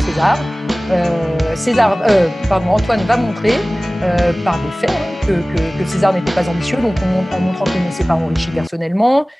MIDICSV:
0, 0, Header, 1, 4, 480
1, 0, Start_track
1, 0, Tempo, 696864
1, 1917, Time_signature, 4, 2, 24, 8
1, 5973, End_track
2, 0, Start_track
2, 0, Title_t, "Clean electric guitar"
2, 0, Program_c, 0, 27
2, 0, Note_on_c, 0, 50, 75
2, 237, Note_on_c, 0, 57, 72
2, 469, Note_off_c, 0, 57, 0
2, 472, Note_on_c, 0, 57, 74
2, 706, Note_off_c, 0, 50, 0
2, 714, Note_on_c, 0, 50, 63
2, 954, Note_off_c, 0, 57, 0
2, 957, Note_on_c, 0, 57, 66
2, 1195, Note_on_c, 0, 66, 69
2, 1439, Note_on_c, 0, 61, 70
2, 1675, Note_on_c, 0, 45, 70
2, 1676, Note_off_c, 0, 50, 0
2, 1676, Note_off_c, 0, 66, 0
2, 1905, Note_off_c, 0, 45, 0
2, 1913, Note_on_c, 0, 45, 81
2, 2159, Note_on_c, 0, 52, 75
2, 2396, Note_off_c, 0, 57, 0
2, 2399, Note_on_c, 0, 56, 76
2, 2631, Note_off_c, 0, 52, 0
2, 2639, Note_on_c, 0, 52, 66
2, 2876, Note_off_c, 0, 56, 0
2, 2884, Note_on_c, 0, 56, 72
2, 3116, Note_off_c, 0, 45, 0
2, 3117, Note_on_c, 0, 64, 68
2, 3357, Note_off_c, 0, 61, 0
2, 3360, Note_on_c, 0, 61, 70
2, 3592, Note_off_c, 0, 52, 0
2, 3595, Note_on_c, 0, 50, 65
2, 3597, Note_off_c, 0, 64, 0
2, 3598, Note_off_c, 0, 61, 0
2, 3601, Note_off_c, 0, 56, 0
2, 3823, Note_off_c, 0, 50, 0
2, 3832, Note_on_c, 0, 50, 77
2, 4074, Note_on_c, 0, 57, 65
2, 4303, Note_off_c, 0, 57, 0
2, 4311, Note_on_c, 0, 57, 66
2, 4542, Note_off_c, 0, 50, 0
2, 4550, Note_on_c, 0, 50, 68
2, 4786, Note_off_c, 0, 57, 0
2, 4794, Note_on_c, 0, 57, 75
2, 5038, Note_on_c, 0, 66, 74
2, 5276, Note_on_c, 0, 61, 70
2, 5512, Note_off_c, 0, 50, 0
2, 5514, Note_off_c, 0, 57, 0
2, 5516, Note_off_c, 0, 61, 0
2, 5516, Note_off_c, 0, 66, 0
2, 5520, Note_on_c, 0, 40, 65
2, 5746, Note_off_c, 0, 40, 0
2, 5755, Note_on_c, 0, 40, 75
2, 5973, Note_off_c, 0, 40, 0
2, 5973, End_track
3, 0, Start_track
3, 0, Title_t, "Fingered electric bass"
3, 0, Program_c, 1, 33
3, 0, Note_on_c, 1, 38, 112
3, 89, Note_off_c, 1, 38, 0
3, 112, Note_on_c, 1, 38, 83
3, 300, Note_off_c, 1, 38, 0
3, 476, Note_on_c, 1, 38, 98
3, 757, Note_off_c, 1, 38, 0
3, 838, Note_on_c, 1, 38, 83
3, 931, Note_off_c, 1, 38, 0
3, 962, Note_on_c, 1, 33, 102
3, 1053, Note_off_c, 1, 33, 0
3, 1198, Note_on_c, 1, 42, 89
3, 1291, Note_off_c, 1, 42, 0
3, 1437, Note_on_c, 1, 35, 89
3, 1530, Note_off_c, 1, 35, 0
3, 1681, Note_on_c, 1, 33, 95
3, 1960, Note_off_c, 1, 33, 0
3, 2038, Note_on_c, 1, 33, 83
3, 2225, Note_off_c, 1, 33, 0
3, 2395, Note_on_c, 1, 33, 111
3, 2677, Note_off_c, 1, 33, 0
3, 2757, Note_on_c, 1, 33, 87
3, 2851, Note_off_c, 1, 33, 0
3, 2877, Note_on_c, 1, 40, 90
3, 2971, Note_off_c, 1, 40, 0
3, 3110, Note_on_c, 1, 37, 89
3, 3207, Note_off_c, 1, 37, 0
3, 3361, Note_on_c, 1, 32, 93
3, 3453, Note_off_c, 1, 32, 0
3, 3597, Note_on_c, 1, 38, 89
3, 3878, Note_off_c, 1, 38, 0
3, 3955, Note_on_c, 1, 38, 81
3, 4143, Note_off_c, 1, 38, 0
3, 4315, Note_on_c, 1, 38, 103
3, 4596, Note_off_c, 1, 38, 0
3, 4676, Note_on_c, 1, 38, 85
3, 4770, Note_off_c, 1, 38, 0
3, 4797, Note_on_c, 1, 33, 96
3, 4890, Note_off_c, 1, 33, 0
3, 5040, Note_on_c, 1, 42, 83
3, 5132, Note_off_c, 1, 42, 0
3, 5284, Note_on_c, 1, 39, 103
3, 5374, Note_off_c, 1, 39, 0
3, 5517, Note_on_c, 1, 40, 100
3, 5797, Note_off_c, 1, 40, 0
3, 5879, Note_on_c, 1, 40, 77
3, 5973, Note_off_c, 1, 40, 0
3, 5973, End_track
4, 0, Start_track
4, 0, Title_t, "Drums"
4, 0, Note_on_c, 9, 36, 102
4, 0, Note_on_c, 9, 49, 98
4, 0, Note_on_c, 9, 82, 73
4, 67, Note_off_c, 9, 36, 0
4, 69, Note_off_c, 9, 49, 0
4, 69, Note_off_c, 9, 82, 0
4, 123, Note_on_c, 9, 38, 34
4, 192, Note_off_c, 9, 38, 0
4, 240, Note_on_c, 9, 82, 99
4, 309, Note_off_c, 9, 82, 0
4, 358, Note_on_c, 9, 82, 27
4, 427, Note_off_c, 9, 82, 0
4, 477, Note_on_c, 9, 53, 75
4, 479, Note_on_c, 9, 38, 119
4, 484, Note_on_c, 9, 82, 71
4, 546, Note_off_c, 9, 53, 0
4, 548, Note_off_c, 9, 38, 0
4, 553, Note_off_c, 9, 82, 0
4, 719, Note_on_c, 9, 82, 88
4, 788, Note_off_c, 9, 82, 0
4, 843, Note_on_c, 9, 82, 27
4, 912, Note_off_c, 9, 82, 0
4, 960, Note_on_c, 9, 53, 67
4, 963, Note_on_c, 9, 36, 106
4, 967, Note_on_c, 9, 82, 71
4, 1029, Note_off_c, 9, 53, 0
4, 1031, Note_off_c, 9, 36, 0
4, 1036, Note_off_c, 9, 82, 0
4, 1200, Note_on_c, 9, 82, 90
4, 1269, Note_off_c, 9, 82, 0
4, 1435, Note_on_c, 9, 82, 68
4, 1436, Note_on_c, 9, 53, 69
4, 1438, Note_on_c, 9, 38, 118
4, 1504, Note_off_c, 9, 82, 0
4, 1505, Note_off_c, 9, 53, 0
4, 1507, Note_off_c, 9, 38, 0
4, 1678, Note_on_c, 9, 82, 91
4, 1681, Note_on_c, 9, 36, 96
4, 1747, Note_off_c, 9, 82, 0
4, 1750, Note_off_c, 9, 36, 0
4, 1792, Note_on_c, 9, 82, 29
4, 1861, Note_off_c, 9, 82, 0
4, 1910, Note_on_c, 9, 82, 70
4, 1918, Note_on_c, 9, 53, 71
4, 1921, Note_on_c, 9, 36, 104
4, 1979, Note_off_c, 9, 82, 0
4, 1987, Note_off_c, 9, 53, 0
4, 1990, Note_off_c, 9, 36, 0
4, 2044, Note_on_c, 9, 38, 33
4, 2113, Note_off_c, 9, 38, 0
4, 2152, Note_on_c, 9, 82, 97
4, 2221, Note_off_c, 9, 82, 0
4, 2272, Note_on_c, 9, 82, 29
4, 2340, Note_off_c, 9, 82, 0
4, 2396, Note_on_c, 9, 82, 70
4, 2404, Note_on_c, 9, 53, 81
4, 2406, Note_on_c, 9, 38, 110
4, 2465, Note_off_c, 9, 82, 0
4, 2473, Note_off_c, 9, 53, 0
4, 2475, Note_off_c, 9, 38, 0
4, 2631, Note_on_c, 9, 82, 85
4, 2700, Note_off_c, 9, 82, 0
4, 2763, Note_on_c, 9, 82, 27
4, 2831, Note_off_c, 9, 82, 0
4, 2879, Note_on_c, 9, 82, 73
4, 2881, Note_on_c, 9, 36, 101
4, 2883, Note_on_c, 9, 53, 81
4, 2947, Note_off_c, 9, 82, 0
4, 2950, Note_off_c, 9, 36, 0
4, 2952, Note_off_c, 9, 53, 0
4, 3119, Note_on_c, 9, 82, 88
4, 3188, Note_off_c, 9, 82, 0
4, 3360, Note_on_c, 9, 53, 79
4, 3362, Note_on_c, 9, 82, 75
4, 3363, Note_on_c, 9, 38, 113
4, 3429, Note_off_c, 9, 53, 0
4, 3431, Note_off_c, 9, 38, 0
4, 3431, Note_off_c, 9, 82, 0
4, 3598, Note_on_c, 9, 82, 97
4, 3599, Note_on_c, 9, 36, 85
4, 3667, Note_off_c, 9, 36, 0
4, 3667, Note_off_c, 9, 82, 0
4, 3724, Note_on_c, 9, 82, 29
4, 3793, Note_off_c, 9, 82, 0
4, 3835, Note_on_c, 9, 82, 72
4, 3839, Note_on_c, 9, 53, 80
4, 3840, Note_on_c, 9, 36, 120
4, 3904, Note_off_c, 9, 82, 0
4, 3908, Note_off_c, 9, 53, 0
4, 3909, Note_off_c, 9, 36, 0
4, 4074, Note_on_c, 9, 82, 97
4, 4143, Note_off_c, 9, 82, 0
4, 4208, Note_on_c, 9, 82, 27
4, 4277, Note_off_c, 9, 82, 0
4, 4317, Note_on_c, 9, 53, 77
4, 4319, Note_on_c, 9, 38, 118
4, 4319, Note_on_c, 9, 82, 64
4, 4386, Note_off_c, 9, 53, 0
4, 4388, Note_off_c, 9, 38, 0
4, 4388, Note_off_c, 9, 82, 0
4, 4684, Note_on_c, 9, 82, 24
4, 4753, Note_off_c, 9, 82, 0
4, 4798, Note_on_c, 9, 36, 108
4, 4799, Note_on_c, 9, 53, 67
4, 4809, Note_on_c, 9, 82, 68
4, 4867, Note_off_c, 9, 36, 0
4, 4867, Note_off_c, 9, 53, 0
4, 4878, Note_off_c, 9, 82, 0
4, 5039, Note_on_c, 9, 82, 87
4, 5107, Note_off_c, 9, 82, 0
4, 5275, Note_on_c, 9, 53, 68
4, 5277, Note_on_c, 9, 38, 119
4, 5284, Note_on_c, 9, 82, 71
4, 5344, Note_off_c, 9, 53, 0
4, 5346, Note_off_c, 9, 38, 0
4, 5353, Note_off_c, 9, 82, 0
4, 5517, Note_on_c, 9, 36, 95
4, 5517, Note_on_c, 9, 82, 90
4, 5586, Note_off_c, 9, 36, 0
4, 5586, Note_off_c, 9, 82, 0
4, 5638, Note_on_c, 9, 82, 26
4, 5706, Note_off_c, 9, 82, 0
4, 5755, Note_on_c, 9, 53, 69
4, 5756, Note_on_c, 9, 36, 101
4, 5758, Note_on_c, 9, 82, 62
4, 5824, Note_off_c, 9, 53, 0
4, 5825, Note_off_c, 9, 36, 0
4, 5827, Note_off_c, 9, 82, 0
4, 5973, End_track
0, 0, End_of_file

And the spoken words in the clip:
César. Euh, César, euh, pardon, Antoine va montrer euh, par des faits hein, que, César n'était pas ambitieux, donc en montrant qu'il ne s'est pas enrichi personnellement,